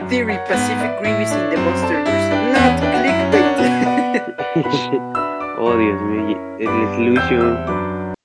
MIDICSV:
0, 0, Header, 1, 2, 480
1, 0, Start_track
1, 0, Key_signature, 2, "minor"
1, 0, Tempo, 510638
1, 496, Time_signature, 2, 2, 24, 8
1, 2886, Tempo, 523560
1, 4326, Tempo, 508044
1, 7637, End_track
2, 0, Start_track
2, 0, Title_t, "Grand piano"
2, 0, Program_c, 0, 0
2, 11, Note_on_c, 0, 42, 63
2, 247, Note_off_c, 0, 42, 0
2, 265, Note_on_c, 0, 70, 48
2, 270, Note_on_c, 0, 73, 54
2, 272, Note_on_c, 0, 78, 53
2, 436, Note_off_c, 0, 70, 0
2, 440, Note_off_c, 0, 73, 0
2, 441, Note_off_c, 0, 78, 0
2, 496, Note_on_c, 0, 59, 105
2, 507, Note_on_c, 0, 44, 77
2, 738, Note_off_c, 0, 44, 0
2, 749, Note_on_c, 0, 71, 55
2, 756, Note_on_c, 0, 74, 58
2, 756, Note_on_c, 0, 76, 61
2, 788, Note_off_c, 0, 59, 0
2, 921, Note_off_c, 0, 71, 0
2, 925, Note_off_c, 0, 74, 0
2, 926, Note_off_c, 0, 76, 0
2, 980, Note_on_c, 0, 64, 104
2, 990, Note_on_c, 0, 45, 69
2, 1199, Note_off_c, 0, 64, 0
2, 1221, Note_off_c, 0, 45, 0
2, 1225, Note_on_c, 0, 62, 92
2, 1234, Note_on_c, 0, 69, 57
2, 1239, Note_on_c, 0, 73, 57
2, 1244, Note_on_c, 0, 76, 64
2, 1403, Note_off_c, 0, 69, 0
2, 1406, Note_off_c, 0, 73, 0
2, 1410, Note_off_c, 0, 76, 0
2, 1441, Note_off_c, 0, 62, 0
2, 1464, Note_on_c, 0, 60, 98
2, 1476, Note_on_c, 0, 42, 85
2, 1701, Note_off_c, 0, 42, 0
2, 1709, Note_on_c, 0, 69, 58
2, 1712, Note_on_c, 0, 74, 54
2, 1717, Note_on_c, 0, 81, 72
2, 1785, Note_off_c, 0, 60, 0
2, 1817, Note_on_c, 0, 62, 84
2, 1877, Note_off_c, 0, 69, 0
2, 1879, Note_off_c, 0, 74, 0
2, 1882, Note_off_c, 0, 81, 0
2, 1932, Note_on_c, 0, 64, 118
2, 1937, Note_off_c, 0, 62, 0
2, 1943, Note_on_c, 0, 43, 81
2, 2169, Note_off_c, 0, 43, 0
2, 2169, Note_on_c, 0, 62, 96
2, 2170, Note_off_c, 0, 64, 0
2, 2176, Note_on_c, 0, 71, 66
2, 2183, Note_on_c, 0, 74, 61
2, 2186, Note_on_c, 0, 79, 76
2, 2345, Note_off_c, 0, 71, 0
2, 2350, Note_off_c, 0, 74, 0
2, 2351, Note_off_c, 0, 79, 0
2, 2383, Note_off_c, 0, 62, 0
2, 2401, Note_on_c, 0, 59, 127
2, 2413, Note_on_c, 0, 40, 86
2, 2522, Note_on_c, 0, 61, 77
2, 2524, Note_off_c, 0, 59, 0
2, 2642, Note_off_c, 0, 40, 0
2, 2642, Note_on_c, 0, 62, 94
2, 2644, Note_off_c, 0, 61, 0
2, 2654, Note_on_c, 0, 71, 69
2, 2656, Note_on_c, 0, 76, 71
2, 2662, Note_on_c, 0, 79, 78
2, 2761, Note_on_c, 0, 66, 101
2, 2765, Note_off_c, 0, 62, 0
2, 2824, Note_off_c, 0, 71, 0
2, 2825, Note_off_c, 0, 76, 0
2, 2829, Note_off_c, 0, 79, 0
2, 2884, Note_off_c, 0, 66, 0
2, 2889, Note_on_c, 0, 64, 118
2, 2895, Note_on_c, 0, 42, 83
2, 2998, Note_on_c, 0, 61, 92
2, 3005, Note_off_c, 0, 64, 0
2, 3116, Note_on_c, 0, 62, 122
2, 3119, Note_off_c, 0, 42, 0
2, 3119, Note_off_c, 0, 61, 0
2, 3125, Note_on_c, 0, 70, 65
2, 3129, Note_on_c, 0, 73, 63
2, 3134, Note_on_c, 0, 78, 73
2, 3237, Note_on_c, 0, 61, 95
2, 3238, Note_off_c, 0, 62, 0
2, 3297, Note_off_c, 0, 70, 0
2, 3299, Note_off_c, 0, 73, 0
2, 3302, Note_off_c, 0, 78, 0
2, 3355, Note_on_c, 0, 59, 103
2, 3359, Note_off_c, 0, 61, 0
2, 3365, Note_on_c, 0, 47, 81
2, 3598, Note_off_c, 0, 47, 0
2, 3604, Note_on_c, 0, 71, 64
2, 3609, Note_on_c, 0, 74, 62
2, 3611, Note_on_c, 0, 78, 61
2, 3843, Note_off_c, 0, 59, 0
2, 3952, Note_off_c, 0, 71, 0
2, 3955, Note_off_c, 0, 74, 0
2, 3956, Note_off_c, 0, 78, 0
2, 4089, Note_on_c, 0, 71, 58
2, 4093, Note_on_c, 0, 74, 57
2, 4096, Note_on_c, 0, 78, 58
2, 4261, Note_off_c, 0, 71, 0
2, 4263, Note_off_c, 0, 74, 0
2, 4265, Note_off_c, 0, 78, 0
2, 4320, Note_on_c, 0, 83, 69
2, 4330, Note_on_c, 0, 71, 53
2, 4331, Note_on_c, 0, 47, 56
2, 4333, Note_on_c, 0, 78, 48
2, 4777, Note_off_c, 0, 71, 0
2, 4779, Note_off_c, 0, 78, 0
2, 4797, Note_off_c, 0, 47, 0
2, 4801, Note_off_c, 0, 83, 0
2, 4805, Note_on_c, 0, 88, 84
2, 4814, Note_on_c, 0, 62, 39
2, 4816, Note_on_c, 0, 66, 40
2, 4816, Note_on_c, 0, 83, 59
2, 4817, Note_on_c, 0, 76, 55
2, 4824, Note_on_c, 0, 71, 39
2, 5035, Note_off_c, 0, 83, 0
2, 5036, Note_off_c, 0, 76, 0
2, 5047, Note_off_c, 0, 88, 0
2, 5047, Note_on_c, 0, 86, 59
2, 5062, Note_on_c, 0, 74, 52
2, 5157, Note_off_c, 0, 62, 0
2, 5158, Note_off_c, 0, 66, 0
2, 5164, Note_off_c, 0, 71, 0
2, 5191, Note_off_c, 0, 86, 0
2, 5279, Note_off_c, 0, 74, 0
2, 5289, Note_on_c, 0, 85, 73
2, 5297, Note_on_c, 0, 42, 56
2, 5298, Note_on_c, 0, 82, 56
2, 5301, Note_on_c, 0, 73, 56
2, 5755, Note_off_c, 0, 42, 0
2, 5767, Note_on_c, 0, 61, 52
2, 5772, Note_on_c, 0, 64, 46
2, 5775, Note_on_c, 0, 70, 46
2, 5965, Note_off_c, 0, 85, 0
2, 5969, Note_off_c, 0, 82, 0
2, 5971, Note_off_c, 0, 73, 0
2, 6108, Note_off_c, 0, 61, 0
2, 6111, Note_off_c, 0, 64, 0
2, 6112, Note_off_c, 0, 70, 0
2, 6230, Note_on_c, 0, 86, 81
2, 6240, Note_on_c, 0, 43, 66
2, 6240, Note_on_c, 0, 74, 58
2, 6242, Note_on_c, 0, 59, 50
2, 6243, Note_on_c, 0, 83, 65
2, 6246, Note_on_c, 0, 62, 53
2, 6249, Note_on_c, 0, 71, 46
2, 6515, Note_off_c, 0, 86, 0
2, 6674, Note_off_c, 0, 59, 0
2, 6676, Note_off_c, 0, 62, 0
2, 6678, Note_off_c, 0, 71, 0
2, 6678, Note_off_c, 0, 74, 0
2, 6680, Note_off_c, 0, 83, 0
2, 6697, Note_off_c, 0, 43, 0
2, 6704, Note_on_c, 0, 91, 81
2, 6713, Note_on_c, 0, 55, 39
2, 6714, Note_on_c, 0, 40, 59
2, 6717, Note_on_c, 0, 79, 60
2, 6717, Note_on_c, 0, 88, 65
2, 6720, Note_on_c, 0, 60, 45
2, 6723, Note_on_c, 0, 72, 38
2, 6926, Note_off_c, 0, 88, 0
2, 6936, Note_off_c, 0, 79, 0
2, 6940, Note_on_c, 0, 88, 65
2, 6946, Note_off_c, 0, 91, 0
2, 6953, Note_on_c, 0, 76, 53
2, 7156, Note_off_c, 0, 55, 0
2, 7160, Note_off_c, 0, 60, 0
2, 7162, Note_off_c, 0, 72, 0
2, 7164, Note_off_c, 0, 88, 0
2, 7178, Note_off_c, 0, 76, 0
2, 7180, Note_off_c, 0, 40, 0
2, 7189, Note_on_c, 0, 86, 68
2, 7197, Note_on_c, 0, 54, 41
2, 7199, Note_on_c, 0, 42, 58
2, 7199, Note_on_c, 0, 74, 47
2, 7200, Note_on_c, 0, 83, 46
2, 7203, Note_on_c, 0, 62, 42
2, 7210, Note_on_c, 0, 71, 39
2, 7487, Note_off_c, 0, 86, 0
2, 7637, Note_off_c, 0, 42, 0
2, 7637, Note_off_c, 0, 54, 0
2, 7637, Note_off_c, 0, 62, 0
2, 7637, Note_off_c, 0, 71, 0
2, 7637, Note_off_c, 0, 74, 0
2, 7637, Note_off_c, 0, 83, 0
2, 7637, End_track
0, 0, End_of_file